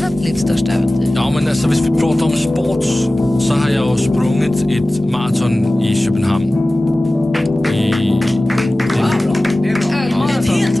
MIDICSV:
0, 0, Header, 1, 2, 480
1, 0, Start_track
1, 0, Key_signature, 0, "minor"
1, 0, Tempo, 612245
1, 330, Time_signature, 4, 2, 24, 8
1, 8465, End_track
2, 0, Start_track
2, 0, Title_t, "Tine electric piano"
2, 0, Program_c, 0, 4
2, 0, Control_c, 0, 64, 127
2, 0, Note_on_c, 0, 50, 82
2, 0, Note_on_c, 0, 55, 65
2, 0, Note_on_c, 0, 57, 74
2, 0, Note_on_c, 0, 59, 74
2, 0, Note_on_c, 0, 65, 93
2, 114, Note_off_c, 0, 50, 0
2, 119, Note_off_c, 0, 55, 0
2, 124, Note_off_c, 0, 57, 0
2, 128, Note_off_c, 0, 59, 0
2, 133, Note_off_c, 0, 65, 0
2, 312, Note_on_c, 0, 48, 81
2, 321, Note_on_c, 0, 55, 75
2, 330, Note_on_c, 0, 57, 74
2, 339, Note_on_c, 0, 59, 74
2, 341, Control_c, 0, 64, 0
2, 349, Note_on_c, 0, 64, 90
2, 500, Control_c, 0, 64, 127
2, 508, Note_off_c, 0, 48, 0
2, 512, Note_off_c, 0, 55, 0
2, 517, Note_off_c, 0, 57, 0
2, 521, Note_off_c, 0, 59, 0
2, 526, Note_off_c, 0, 64, 0
2, 555, Note_on_c, 0, 48, 88
2, 564, Note_on_c, 0, 55, 80
2, 574, Note_on_c, 0, 57, 77
2, 583, Note_on_c, 0, 59, 75
2, 592, Note_on_c, 0, 64, 94
2, 1252, Note_off_c, 0, 48, 0
2, 1257, Note_off_c, 0, 55, 0
2, 1262, Note_off_c, 0, 57, 0
2, 1266, Note_off_c, 0, 59, 0
2, 1268, Note_on_c, 0, 50, 88
2, 1271, Note_off_c, 0, 64, 0
2, 1277, Note_on_c, 0, 52, 81
2, 1286, Note_on_c, 0, 57, 80
2, 1295, Note_on_c, 0, 59, 86
2, 1300, Control_c, 0, 64, 0
2, 1304, Note_on_c, 0, 64, 98
2, 1439, Control_c, 0, 64, 127
2, 1482, Note_off_c, 0, 50, 0
2, 1487, Note_off_c, 0, 52, 0
2, 1491, Note_off_c, 0, 57, 0
2, 1496, Note_off_c, 0, 59, 0
2, 1500, Note_off_c, 0, 64, 0
2, 1511, Note_on_c, 0, 50, 81
2, 1520, Note_on_c, 0, 52, 77
2, 1530, Note_on_c, 0, 57, 73
2, 1539, Note_on_c, 0, 59, 71
2, 1548, Note_on_c, 0, 64, 88
2, 1766, Note_on_c, 0, 74, 67
2, 1775, Note_off_c, 0, 59, 0
2, 1779, Note_off_c, 0, 64, 0
2, 1909, Note_off_c, 0, 74, 0
2, 1916, Note_on_c, 0, 71, 75
2, 1921, Note_on_c, 0, 62, 59
2, 2004, Note_off_c, 0, 71, 0
2, 2007, Note_off_c, 0, 62, 0
2, 2015, Note_on_c, 0, 67, 69
2, 2020, Note_on_c, 0, 59, 62
2, 2038, Note_off_c, 0, 50, 0
2, 2043, Note_off_c, 0, 52, 0
2, 2047, Note_off_c, 0, 57, 0
2, 2153, Note_off_c, 0, 67, 0
2, 2156, Note_off_c, 0, 59, 0
2, 2159, Note_on_c, 0, 69, 64
2, 2231, Note_on_c, 0, 48, 80
2, 2239, Note_on_c, 0, 55, 75
2, 2249, Note_on_c, 0, 57, 74
2, 2258, Note_on_c, 0, 59, 72
2, 2261, Control_c, 0, 64, 0
2, 2267, Note_on_c, 0, 64, 92
2, 2386, Note_off_c, 0, 69, 0
2, 2396, Control_c, 0, 64, 127
2, 2427, Note_off_c, 0, 48, 0
2, 2431, Note_off_c, 0, 55, 0
2, 2436, Note_off_c, 0, 57, 0
2, 2441, Note_off_c, 0, 59, 0
2, 2445, Note_off_c, 0, 64, 0
2, 2470, Note_on_c, 0, 47, 69
2, 2479, Note_on_c, 0, 55, 79
2, 2489, Note_on_c, 0, 57, 77
2, 2498, Note_on_c, 0, 59, 80
2, 2507, Note_on_c, 0, 64, 93
2, 2522, Note_on_c, 0, 48, 84
2, 2543, Note_off_c, 0, 47, 0
2, 2711, Note_off_c, 0, 64, 0
2, 2716, Note_off_c, 0, 55, 0
2, 2721, Note_on_c, 0, 64, 74
2, 2725, Note_on_c, 0, 55, 63
2, 2729, Note_off_c, 0, 57, 0
2, 2734, Note_off_c, 0, 59, 0
2, 2866, Note_off_c, 0, 64, 0
2, 2868, Note_off_c, 0, 55, 0
2, 2880, Note_on_c, 0, 69, 68
2, 2884, Note_on_c, 0, 60, 60
2, 3107, Note_off_c, 0, 69, 0
2, 3110, Note_off_c, 0, 60, 0
2, 3119, Note_on_c, 0, 67, 72
2, 3124, Note_on_c, 0, 59, 57
2, 3191, Note_on_c, 0, 50, 88
2, 3195, Note_off_c, 0, 48, 0
2, 3201, Note_on_c, 0, 55, 86
2, 3209, Note_off_c, 0, 59, 0
2, 3210, Note_on_c, 0, 57, 85
2, 3219, Control_c, 0, 64, 0
2, 3219, Note_on_c, 0, 59, 77
2, 3228, Note_on_c, 0, 65, 98
2, 3347, Note_off_c, 0, 67, 0
2, 3350, Control_c, 0, 64, 127
2, 3404, Note_off_c, 0, 50, 0
2, 3409, Note_off_c, 0, 55, 0
2, 3413, Note_off_c, 0, 57, 0
2, 3418, Note_off_c, 0, 59, 0
2, 3422, Note_off_c, 0, 65, 0
2, 3426, Note_on_c, 0, 50, 84
2, 3435, Note_on_c, 0, 55, 68
2, 3444, Note_on_c, 0, 57, 74
2, 3454, Note_on_c, 0, 59, 71
2, 3463, Note_on_c, 0, 65, 95
2, 3955, Note_off_c, 0, 50, 0
2, 3960, Note_off_c, 0, 55, 0
2, 3965, Note_off_c, 0, 57, 0
2, 3969, Note_off_c, 0, 59, 0
2, 3974, Note_off_c, 0, 65, 0
2, 4151, Note_on_c, 0, 48, 84
2, 4160, Note_on_c, 0, 55, 77
2, 4170, Note_on_c, 0, 57, 76
2, 4178, Note_on_c, 0, 59, 73
2, 4179, Control_c, 0, 64, 0
2, 4188, Note_on_c, 0, 64, 90
2, 4295, Control_c, 0, 64, 127
2, 4347, Note_off_c, 0, 48, 0
2, 4352, Note_off_c, 0, 55, 0
2, 4356, Note_off_c, 0, 57, 0
2, 4361, Note_off_c, 0, 59, 0
2, 4365, Note_off_c, 0, 64, 0
2, 4397, Note_on_c, 0, 48, 84
2, 4406, Note_on_c, 0, 55, 80
2, 4415, Note_on_c, 0, 57, 81
2, 4424, Note_on_c, 0, 59, 76
2, 4434, Note_on_c, 0, 64, 92
2, 5093, Note_off_c, 0, 48, 0
2, 5098, Note_off_c, 0, 55, 0
2, 5102, Note_off_c, 0, 57, 0
2, 5107, Note_off_c, 0, 59, 0
2, 5108, Note_on_c, 0, 50, 87
2, 5112, Note_off_c, 0, 64, 0
2, 5117, Note_on_c, 0, 52, 80
2, 5126, Note_on_c, 0, 57, 81
2, 5135, Note_on_c, 0, 59, 81
2, 5140, Control_c, 0, 64, 0
2, 5145, Note_on_c, 0, 64, 99
2, 5291, Control_c, 0, 64, 127
2, 5322, Note_off_c, 0, 50, 0
2, 5327, Note_off_c, 0, 52, 0
2, 5331, Note_off_c, 0, 57, 0
2, 5336, Note_off_c, 0, 59, 0
2, 5341, Note_off_c, 0, 64, 0
2, 5351, Note_on_c, 0, 50, 79
2, 5360, Note_on_c, 0, 52, 76
2, 5370, Note_on_c, 0, 57, 70
2, 5379, Note_on_c, 0, 59, 76
2, 5388, Note_on_c, 0, 64, 85
2, 5605, Note_on_c, 0, 74, 65
2, 5614, Note_off_c, 0, 59, 0
2, 5619, Note_off_c, 0, 64, 0
2, 5748, Note_off_c, 0, 74, 0
2, 5755, Note_on_c, 0, 71, 72
2, 5760, Note_on_c, 0, 62, 55
2, 5844, Note_off_c, 0, 71, 0
2, 5847, Note_off_c, 0, 62, 0
2, 5855, Note_on_c, 0, 67, 69
2, 5860, Note_on_c, 0, 59, 62
2, 5878, Note_off_c, 0, 50, 0
2, 5883, Note_off_c, 0, 52, 0
2, 5887, Note_off_c, 0, 57, 0
2, 5994, Note_off_c, 0, 67, 0
2, 5996, Note_off_c, 0, 59, 0
2, 5998, Note_on_c, 0, 69, 60
2, 6070, Note_on_c, 0, 48, 78
2, 6079, Note_on_c, 0, 55, 73
2, 6088, Note_on_c, 0, 57, 73
2, 6097, Note_on_c, 0, 59, 75
2, 6101, Control_c, 0, 64, 0
2, 6106, Note_on_c, 0, 64, 92
2, 6226, Note_off_c, 0, 69, 0
2, 6243, Control_c, 0, 64, 127
2, 6267, Note_off_c, 0, 48, 0
2, 6271, Note_off_c, 0, 55, 0
2, 6276, Note_off_c, 0, 57, 0
2, 6280, Note_off_c, 0, 59, 0
2, 6285, Note_off_c, 0, 64, 0
2, 6310, Note_on_c, 0, 47, 68
2, 6319, Note_on_c, 0, 55, 80
2, 6328, Note_on_c, 0, 57, 76
2, 6338, Note_on_c, 0, 59, 82
2, 6347, Note_on_c, 0, 64, 90
2, 6361, Note_on_c, 0, 48, 85
2, 6383, Note_off_c, 0, 47, 0
2, 6551, Note_off_c, 0, 64, 0
2, 6556, Note_off_c, 0, 55, 0
2, 6561, Note_on_c, 0, 64, 73
2, 6566, Note_on_c, 0, 55, 62
2, 6569, Note_off_c, 0, 57, 0
2, 6574, Note_off_c, 0, 59, 0
2, 6706, Note_off_c, 0, 64, 0
2, 6709, Note_off_c, 0, 55, 0
2, 6720, Note_on_c, 0, 69, 70
2, 6725, Note_on_c, 0, 60, 61
2, 6947, Note_off_c, 0, 69, 0
2, 6950, Note_off_c, 0, 60, 0
2, 6959, Note_on_c, 0, 67, 70
2, 6964, Note_on_c, 0, 59, 58
2, 7033, Note_on_c, 0, 50, 88
2, 7035, Note_off_c, 0, 48, 0
2, 7042, Note_on_c, 0, 55, 84
2, 7051, Note_off_c, 0, 59, 0
2, 7051, Note_on_c, 0, 57, 80
2, 7060, Control_c, 0, 64, 0
2, 7060, Note_on_c, 0, 59, 78
2, 7070, Note_on_c, 0, 65, 101
2, 7187, Note_off_c, 0, 67, 0
2, 7197, Control_c, 0, 64, 127
2, 7245, Note_off_c, 0, 50, 0
2, 7249, Note_off_c, 0, 55, 0
2, 7254, Note_off_c, 0, 57, 0
2, 7258, Note_off_c, 0, 59, 0
2, 7263, Note_off_c, 0, 65, 0
2, 7267, Note_on_c, 0, 50, 83
2, 7276, Note_on_c, 0, 55, 67
2, 7285, Note_on_c, 0, 57, 72
2, 7294, Note_on_c, 0, 59, 71
2, 7304, Note_on_c, 0, 65, 93
2, 7796, Note_off_c, 0, 50, 0
2, 7800, Note_off_c, 0, 55, 0
2, 7805, Note_off_c, 0, 57, 0
2, 7809, Note_off_c, 0, 59, 0
2, 7814, Note_off_c, 0, 65, 0
2, 7991, Note_on_c, 0, 48, 85
2, 8000, Note_on_c, 0, 55, 78
2, 8010, Note_on_c, 0, 57, 78
2, 8018, Note_on_c, 0, 59, 74
2, 8021, Control_c, 0, 64, 0
2, 8028, Note_on_c, 0, 64, 88
2, 8169, Control_c, 0, 64, 127
2, 8187, Note_off_c, 0, 48, 0
2, 8192, Note_off_c, 0, 55, 0
2, 8196, Note_off_c, 0, 57, 0
2, 8201, Note_off_c, 0, 59, 0
2, 8206, Note_off_c, 0, 64, 0
2, 8237, Note_on_c, 0, 48, 85
2, 8246, Note_on_c, 0, 55, 80
2, 8255, Note_on_c, 0, 57, 82
2, 8264, Note_on_c, 0, 59, 77
2, 8273, Note_on_c, 0, 64, 94
2, 8465, Note_off_c, 0, 48, 0
2, 8465, Note_off_c, 0, 55, 0
2, 8465, Note_off_c, 0, 57, 0
2, 8465, Note_off_c, 0, 59, 0
2, 8465, Note_off_c, 0, 64, 0
2, 8465, End_track
0, 0, End_of_file